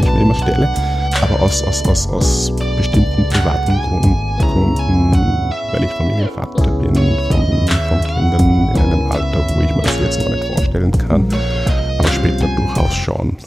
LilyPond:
<<
  \new Staff \with { instrumentName = "Lead electric guitar" } { \time 6/8 \key cis \phrygian \tempo 4. = 55 a''8 fis''4 d''4 r8 | r8 d''4 fis''8 gis''4 | ais''8 gis''8 fis''8 e''4 r8 | r8 cis''8 dis''8 e''8 fis''4 |
gis''8 e''4 cis''4 r8 | r8 cis''8 dis''8 eis''8 gis''8 g''8 | }
  \new Staff \with { instrumentName = "FM electric piano" } { \time 6/8 \key cis \phrygian <b d' fis' b'>2. | <b d' fis' gis'>2. | <b cis' e' gis'>2. | <b cis' e' gis'>2. |
<b cis' e' ais'>4. <ais cis' eis' gis'>4.~ | <ais cis' eis' gis'>4. <g bis cis' eis'>4. | }
  \new Staff \with { instrumentName = "Tonewheel organ" } { \time 6/8 \key cis \phrygian << { <a d'>2.~ | <a d'>2. | <b cis'>2.~ | <b cis'>2.~ |
<b cis'>4. eis4.~ | eis2. | } \\ { b4. b4.~ | b2. | e'2.~ | e'2.~ |
e'4. ais4.~ | ais4. bis'4. | } >> }
  \new Staff \with { instrumentName = "Fingered electric bass" } { \clef bass \time 6/8 \key cis \phrygian b,,4 cis,4. fis,,8 | b,,4 cis,4. gis,,8 | cis,4 dis,8 r4. | cis,4 dis,4. gis,,8 |
cis,4 dis,8 ais,,4 eis,,8 | ais,,4 bis,,4. eis,,8 | }
  \new DrumStaff \with { instrumentName = "Drums" } \drummode { \time 6/8 <hh bd>8 hh8 hh8 <hc hh>8 hh8 <hh bd>8 | <hh bd>8 hh8 <hh bd>8 <hc hh>8 hh8 <hh bd>8 | <hh bd>8 hh8 <hh bd>8 r4. | <hh bd>8 hh8 <hh bd>8 <hc hh>8 hh8 <hh bd>8 |
<hh bd>8 hh8 hh8 <hc hh>8 hh8 <hh bd>8 | <hh bd>8 hh8 <hh bd>8 <hc hh>8 hh8 <hh bd>8 | }
>>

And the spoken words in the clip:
ich mir immer stelle. Aber aus, aus, aus, aus bestimmten privaten Gründen Gründen, weil ich Familienvater bin, vom, vom Kindern in einem Alter, wo ich mir das jetzt noch nicht vorstellen kann. Mhm. Aber später durchaus schon.